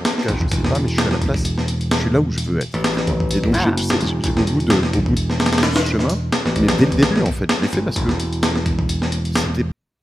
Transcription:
0.05 snare, closed hi-hat
0.18 snare
0.28 E1, kick, closed hi-hat
0.41 kick
0.52 E1, kick, closed hi-hat
0.64 snare
0.75 closed hi-hat
0.88 closed hi-hat
0.98 snare, closed hi-hat
1.11 snare
1.22 kick, closed hi-hat
1.34 kick
1.45 closed hi-hat
1.58 snare
1.68 closed hi-hat
1.81 closed hi-hat
1.91 snare, closed hi-hat
2.38 closed hi-hat
2.61 closed hi-hat
2.74 A1, closed hi-hat
2.84 snare, closed hi-hat
2.97 snare
3.07 kick, closed hi-hat
3.20 kick
3.31 closed hi-hat
3.44 kick
3.54 F#1, closed hi-hat
3.77 closed hi-hat
3.90 snare
4.00 E1, closed hi-hat
4.24 E1, kick, closed hi-hat
4.37 snare
4.47 closed hi-hat
4.60 closed hi-hat
4.70 snare, closed hi-hat
4.83 snare
4.93 kick, closed hi-hat
5.06 kick
5.17 closed hi-hat
5.30 snare
5.40 snare, closed hi-hat
5.46 snare, closed hi-hat
5.53 snare, closed hi-hat
5.58 snare, closed hi-hat
5.63 snare, closed hi-hat
5.76 snare, closed hi-hat
5.86 closed hi-hat
5.99 snare
6.09 closed hi-hat
6.32 snare, closed hi-hat
6.45 A1, snare
6.56 kick, closed hi-hat
6.68 snare, closed hi-hat
6.79 snare
6.92 kick, closed hi-hat
7.03 snare, closed hi-hat
7.16 snare
7.26 kick, closed hi-hat
7.49 snare, closed hi-hat
7.62 snare
7.73 G1, closed hi-hat
7.96 E1, kick, closed hi-hat
8.09 snare
8.20 closed hi-hat
8.33 closed hi-hat
8.43 snare, closed hi-hat
8.56 snare
8.66 kick, closed hi-hat
8.79 kick
8.89 closed hi-hat
9.02 snare
9.12 closed hi-hat
9.25 closed hi-hat
9.35 snare, closed hi-hat

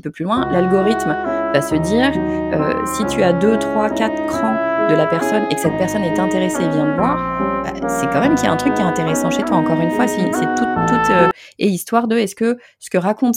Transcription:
0.35 C#2 F#4
0.81 G#3 E4
1.25 C#4 E4
1.70 D#2 D#4
2.15 F#3 D#4
2.59 C4 D#4
3.02 C#2 C#4
3.47 G#3 E4
3.90 C#4 D#4 E4
4.34 C#4 E4
4.78 G#3 E4
5.20 C#4 E4 G#4
5.65 G#1 D#4
6.10 G#3 D#4
6.55 B3 C#4 D#4
6.98 A#1 C4
7.39 G3 C#4
7.81 A#3 C#4
8.23 G#1 B3
8.66 G#3 D#4
9.07 B3 C#4 D#4
9.43 E4
9.50 B3 D#4
9.92 G#3 D#4
10.34 B3 D#4 F#4
10.76 A1 A4
11.19 F#3 F#4

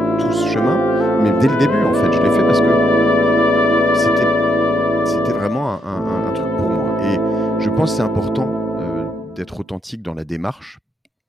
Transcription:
Already playing: A1 A3 D4 E4 F4
0.35 F4
0.55 C4 G4
1.01 A4
1.44 A1 G#3 B3 E4 B4
1.70 C5
1.94 D5
5.91 A1 A3 C4 E4 A4

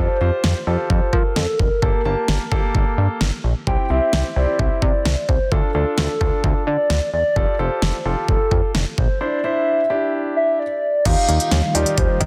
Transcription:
Already playing: F4 G4 A4 C5
0.21 F2 F4 G4 C5
0.44 F2, snare
0.67 F2 F4 G4 A4 C5
0.90 F2, kick
1.13 F3 A#4, kick
1.36 F2 A4, snare
1.59 F1 A#4, kick
1.82 G1 A#3 G4 A4, kick
2.05 G1 A#3 G4 A5
2.28 G1, snare
2.52 G1 A#3 G4 A4, kick
2.75 G1, kick
2.98 G2
3.21 G1, snare
3.44 A#1
3.67 C2 C4 E4 G4 G5, kick
3.90 C2 C4 E4 G4 E5
4.13 C2, snare
4.36 C2 C4 E4 G4 D5
4.59 C2 E5, kick
4.82 C3 D5, kick
5.05 C2, snare
5.29 C2 C5, kick
5.52 D2 D4 F4 A4, kick
5.75 D2 D4 F4 A4
5.98 D2 A4, snare
6.21 D2 D4 F4 A4, kick
6.44 D2, kick
6.67 D3 D5
6.90 D2, snare
7.13 E2 D5
7.36 F1 F4 G4 A4, kick
7.59 F1 F4 G4 A4 C5
7.82 F1, snare
8.05 F1 F4 G4 A4
8.28 F1 A4, kick
8.51 F2, kick
8.75 F1, snare
8.98 A#1 C5, kick
9.21 D4 E4 C5 D5
9.44 D4 E4 C5 E5
9.90 D4 E4 G4
10.36 E5
10.59 D5
11.05 D#2 D#3 G3 A#3 D#4 F4 G4 F5, kick, closed hi-hat, crash
11.29 D#2, closed hi-hat
11.40 F5, closed hi-hat
11.51 D#2, snare, closed hi-hat
11.75 D#2 D#4 F4 G4 D5, closed hi-hat
11.86 closed hi-hat
11.98 D#2 C5, kick, closed hi-hat
12.21 D#3, kick, closed hi-hat

